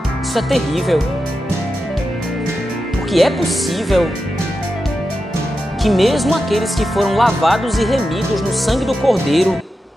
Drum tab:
HH |xxxxxxxx|xxxxxxxx|xxxxxxxx|xxxxxxxx|
SD |--o---oo|--o---o-|--o---o-|--o---o-|
BD |o---o---|o---o---|o---o---|o---o---|

HH |xxxxxxxx|
SD |--o---oo|
BD |o---o---|